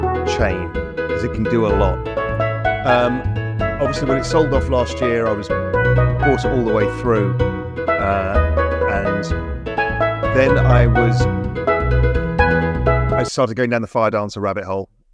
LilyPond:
<<
  \new Staff \with { instrumentName = "Steel pan" } { \time 4/4 \key e \major \tempo 4 = 126 fis'8 gis'8 r2 r8 a'8~ | a'8 cis''8 e''8 fis''8 gis''4. e''8 | dis''8 e''8 b'8 r4 dis''4 cis''8 | b'8 dis''8 fis''4 r2 |
r8 e''4 dis''8 cis''8 b'8 dis''4 | r8 gis''8 e''8 cis''8 b'8 dis''8 fis''4 | r8 <gis' e''>4. <b' gis''>4 <gis' e''>8 <gis' e''>8 | }
  \new Staff \with { instrumentName = "Ukulele" } { \time 4/4 \key e \major r16 <e' gis' b'>16 <e' gis' b'>16 r16 <e' gis' b'>16 r16 <e' gis' b'>16 r16 <e' gis' b'>16 <e' gis' b'>8 r16 <e' gis' b'>16 r16 <e' gis' b'>8 | r16 <e' a' cis''>16 <e' a' cis''>16 r16 <e' a' cis''>16 r16 <e' a' e''>16 r16 <e' a' cis''>16 <e' a' b'>8 r16 <e' a' cis''>16 r16 <e' a' cis''>8 | r16 <e' gis' b'>16 <e' gis' b'>16 r16 <e' gis' b'>16 r16 <e' gis' b'>16 r16 <e' gis' cis''>16 <e' gis' cis''>8 r16 <e' gis' b'>16 r16 <e' gis' b'>8 | r16 <dis' fis' b'>16 <dis' fis' b'>16 r16 <dis' fis' gis'>16 r16 <dis' fis' b'>16 r16 <dis' fis' b'>16 <dis' fis' b'>8 r16 <dis' fis' b'>16 r16 <dis' fis' b'>8 |
r16 <e' gis' b'>16 <e' gis' b'>16 r16 <e' gis' cis''>16 r16 <e' gis' b'>16 r16 <e' gis' b'>16 <e' gis' b'>8 r16 <e' gis' b'>16 r16 <e' gis' b'>8 | r16 <e' a' cis''>16 <e' a' cis''>16 r16 <e' a' e''>16 r16 <e' a' cis''>16 r16 <dis' fis' b'>16 <dis' fis' gis'>8 r16 <dis' fis' b'>16 r16 <dis' fis' b'>8 | r16 <e' gis' b'>16 <e' gis' b'>16 r16 <e' gis' b'>16 <e' gis' b'>16 <e' gis' b'>8 r16 <e' gis' b'>16 <e' gis' b'>16 r16 <e' gis' b'>8. r16 | }
  \new Staff \with { instrumentName = "Upright bass" } { \clef bass \time 4/4 \key e \major e,8. e,8. dis,4~ dis,16 e8. b,,8 | a,,8. a,,8. gis,,4~ gis,,16 a,8. fis,,8 | e,,8. e,,8. dis,4~ dis,16 e,8. fis,8 | b,,8. b,,8. a,,4~ a,,16 b,8. fis,8 |
e,8. e,8. dis,4~ dis,16 e8. e,8 | a,,8. a,,8. gis,,8 b,,8. b,8. fis,8 | e,8. b,,8 r16 e8 e,8. b,,8. e,8 | }
>>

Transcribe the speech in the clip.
chain because it can do a lot. Um, obviously, when it sold off last year, I was bought it all the way through, uh, and then I was I started going down the Firedancer rabbit hole,